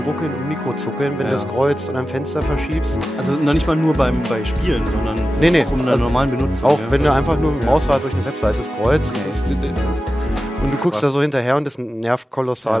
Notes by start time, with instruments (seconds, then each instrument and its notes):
Already playing: analog synth pad F#2 G#3 B3 G#4, synth keys F#3 B3 D#4 F#4 G#4
2.41 analog synth bass F#1, analog synth pad F#3 A3 C#4 E4, synth keys A3 C#4 E4 G#4, analog polysynth C#4 E4 F#4 A4, kick, closed hi-hat, cowbell
2.61 closed hi-hat
2.72 kick, closed hi-hat, tambourine, cowbell
2.91 analog synth bass F#1, analog polysynth C#4 E4 F#4 A4, closed hi-hat
3.02 analog synth bass F#2, snare, clap, closed hi-hat, tambourine, cowbell
3.22 analog synth bass F#2, closed hi-hat
3.33 open hi-hat, tambourine
3.53 analog synth bass F#1, kick, closed hi-hat
3.64 closed hi-hat, tambourine, cowbell
3.83 closed hi-hat
3.94 analog synth bass F#1, kick, closed hi-hat, tambourine, cowbell
4.14 closed hi-hat
4.24 snare, clap, closed hi-hat, tambourine, cowbell
4.45 kick, closed hi-hat
4.56 analog synth bass E1, kick, open hi-hat, tambourine
4.75 analog synth bass F1, closed hi-hat
4.86 analog synth bass F#1, synth keys G#3 C#4 E4 G#4, analog polysynth C#4 E4 F#4 A4, kick, closed hi-hat, cowbell
4.92 synth keys A3
5.06 closed hi-hat
5.17 kick, closed hi-hat, tambourine, cowbell
5.36 analog synth bass F#1, analog polysynth C#4 E4 F#4 A4, closed hi-hat
5.47 analog synth bass E1, snare, clap, closed hi-hat, tambourine, cowbell
5.67 analog synth bass E1, closed hi-hat
5.78 open hi-hat, tambourine
5.97 analog synth bass A1, kick, closed hi-hat
6.08 analog synth bass F#1, closed hi-hat, tambourine, cowbell
6.28 closed hi-hat
6.39 analog synth bass F#2, kick, closed hi-hat, tambourine, cowbell
6.59 closed hi-hat
6.69 snare, clap, closed hi-hat, tambourine, cowbell
6.89 kick, closed hi-hat
7.00 analog synth bass F#1, analog synth pad G#3 B3 F#4, analog polysynth B3 D#4 F#4 G#4, synth keys B3 D#4 F#4 G#4, kick, open hi-hat, tambourine
7.20 analog synth bass F1, closed hi-hat
7.31 analog synth bass F#1, analog polysynth B3 D#4 F#4 G#4, kick, closed hi-hat, cowbell
7.51 closed hi-hat
7.62 kick, closed hi-hat, tambourine, cowbell
7.81 analog synth bass F#1, analog polysynth B3 D#4 F#4 G#4, closed hi-hat
7.92 analog synth bass F#2, snare, clap, closed hi-hat, tambourine, cowbell
8.12 analog synth bass F#2, closed hi-hat
8.23 open hi-hat, tambourine
8.42 analog synth bass G#1, kick, closed hi-hat
8.53 closed hi-hat, tambourine, cowbell
8.73 closed hi-hat
8.84 analog synth bass G#1, kick, closed hi-hat, tambourine, cowbell
9.04 closed hi-hat
9.15 snare, clap, closed hi-hat, tambourine, cowbell
9.34 kick, closed hi-hat
9.45 analog synth bass F#1, kick, open hi-hat, tambourine
9.65 analog synth bass F1, closed hi-hat
9.76 analog synth bass F#1, analog synth pad F#3 A3 E4 G#4, synth keys A3 C#4 E4 G#4, analog polysynth A3 E4 F#4 G#4, kick, closed hi-hat, cowbell
9.96 closed hi-hat
10.07 kick, closed hi-hat, tambourine, cowbell
10.26 analog synth bass F#1, analog polysynth A3 E4 F#4 G#4, closed hi-hat
10.37 analog synth bass E1, snare, clap, closed hi-hat, tambourine, cowbell
10.57 analog synth bass E1, closed hi-hat
10.68 open hi-hat, tambourine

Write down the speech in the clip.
Ruckeln und Mikrozuckeln, wenn Ja. du das kreuzt und am Fenster verschiebst. Also noch nicht mal nur beim, bei Spielen, sondern Nee, nee, auch in der also normalen Benutzung. Auch ja. wenn du einfach nur mit dem. Mausrad durch eine Webseite scrollst, ist Okay. es, d- und du guckst da so hinterher und das nervt kolossal.